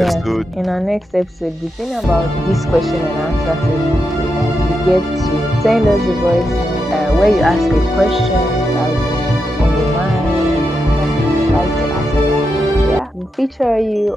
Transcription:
0.09 A2, reverse cymbal
2.00 D2 D3 A3 F4 D5 A5, taiko, impact
2.04 D2 D3 A4
2.20 A4 F5
2.34 F4 D5 A5
2.51 A4 F5, taiko mid
2.67 E4 F4 D5 E5 A5, taiko
2.83 A4 F5
2.97 D4 F4 D5 A5
3.14 A4 F5
3.30 F4 D5 A5, taiko
3.45 A4 F5
3.60 E4 F4 D5 E5 A5, taiko mid
3.78 A4 F5
3.92 F4 D5 F5 A5, taiko
4.08 A4 F5
4.24 F4 D5 A5
4.41 A4 F5, taiko mid
4.55 F4 D5 A5, taiko
4.71 A4 F5
4.86 D4 F4 D5 A5
4.91 D5
5.03 A4 F5
5.18 F4 D5 A5, taiko
5.35 A4 F5
5.51 F4 D5 A5, taiko mid
5.66 A4 F5
5.80 B1 B2 B3 B4 D5 B5, taiko
5.96 B4 D5 F#5
6.12 B4 D5 B5
6.27 B4 D5 F#5, taiko mid
6.44 F#4 B4 D5 F#5 B5, taiko
6.61 B4 D5 F#5
6.76 D4 B4 D5 B5
6.91 B4 D5 F#5
7.07 B4 D5 B5, taiko
7.21 F#5
7.26 B4 D5
7.38 E4 B4 D5 E5 B5, taiko mid
7.54 B4 D5 F#5
7.70 F#4 B4 D5 F#5 B5, taiko
7.86 B4 D5 F#5
8.02 B4 D5 B5
8.17 B4 D5 F#5, taiko mid
8.32 B4 D5 B5, taiko
8.48 B4 D5 F#5
8.63 D4 B4 D5 B5
8.78 B4 F#5
8.83 D5
8.95 B4 D5 B5, taiko
9.12 B4 D5 F#5
9.29 B4 D5 B5, taiko mid
9.46 B4 D5 F#5
9.60 D2 D3 A3 A4 D5 A5, taiko
9.79 A4 D5 F5
9.93 A4 D5 A5
10.08 A4 D5 F5, taiko mid
10.20 E4 A4 D5 A5, taiko
10.26 E5
10.39 A4 D5 F5
10.55 D4 A4 D5 A5
10.70 A4 D5 F5
10.86 A4 D5 A5, taiko
11.00 A4 D5
11.05 F5
11.16 E4 A4 D5 E5 A5, taiko mid
11.32 A4 D5
11.37 F5
11.49 D4 A4 D5 A5, taiko
11.66 A4 D5 F5
11.81 A4 D5 A5
11.95 A4 D5 F5, taiko mid
12.12 A4 D5 A5, taiko
12.29 A4 D5 F5
12.43 G4 A4 D5 G5 A5
12.58 A4 D5 F5
12.74 A4 D5 A5, taiko
12.90 A4 D5 F5

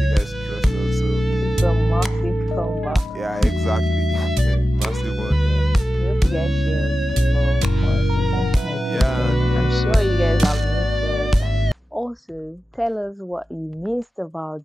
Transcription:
Already playing: C#2 C#3 F#3 A3 E4 C#5
0.17 A1 B4, kick, closed hi-hat
0.63 B1 F#3 A3 C#4 A4, kick, closed hi-hat
0.69 D#4
1.57 A1, closed hi-hat
2.02 finger snap, closed hi-hat
2.51 D#5
2.96 B5, kick, closed hi-hat
3.41 E2 G3 A3 D4, kick, closed hi-hat
3.45 E4 E5
3.52 F#4
4.37 B1 D5, closed hi-hat
4.82 finger snap, closed hi-hat
4.86 B4
5.30 D2
5.75 B1, kick, closed hi-hat
5.82 A4
6.22 C#2 G3 B3 C#4 D#4 C#5, kick, closed hi-hat
6.31 E4
7.16 B1, closed hi-hat
7.61 F#1 A#2 F#3 C#4 E4 A#4, finger snap, closed hi-hat
8.10 A#5
8.33 F#5
8.54 B4 E5, kick, closed hi-hat
9.00 B1 A3 B3 D4 F#4, kick, closed hi-hat
9.05 F#4
9.94 G#1 D5, kick, closed hi-hat
10.40 snare, closed hi-hat
11.33 G#1 E5, kick, closed hi-hat

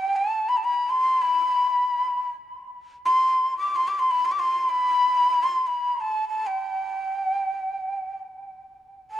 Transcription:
Already playing: G5
0.16 A5
0.49 B5
0.57 A5
0.64 B5
0.90 C6
1.22 B5
3.06 C6
3.58 D6
3.76 C6
3.88 D6
3.99 C6
4.11 B5
4.25 C6
4.32 D6
4.39 C6
4.69 B5
5.43 C6
5.67 B5
6.00 A5
6.29 A5
6.47 G5
9.11 A5

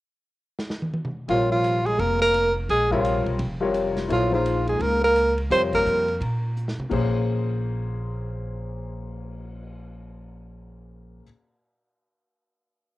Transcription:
0.59 snare
0.70 snare
0.82 high tom
0.94 high tom
1.05 mid tom
1.28 A#1 C3 F3 G3 F4 A#4 C#5, ride
1.50 F3 F4
1.64 hi-hat pedal, ride
1.86 G#3 G#4, ride
1.98 F1 A#3 A#4, ride
2.20 A#3 A#4
2.34 hi-hat pedal, ride
2.68 A#1 G#3 G#4, ride
2.90 C3 F3 G3 F4 A#4 C#5, kick
3.05 hi-hat pedal, ride
3.26 B1, ride
3.39 F1, ride
3.60 C3 G3 F4 A#4 C#5
3.74 hi-hat pedal, ride
3.97 snare, ride
4.08 A#1 F3 F#3 B3 E4 F4 A4 C#5, ride
4.31 F3 A#3 D#4 F4 G#4 C5
4.46 hi-hat pedal, ride
4.67 G#3 G#4, ride
4.80 C#2 A#3 A#4, ride
5.02 A#3 A#4
5.16 hi-hat pedal, ride
5.38 ride
5.50 F2 C3 G3 C4 F4 A#4 C5 C#5, ride
5.73 A#3 A#4, kick, ride
5.86 F2, hi-hat pedal
6.08 ride
6.21 A#2, ride
6.57 hi-hat pedal
6.68 snare
6.78 muted upright bass stroke, mid tom
6.90 A#1 A#2 A#3 C#4 G#4 C5, kick, crash
7.13 cymbal swell

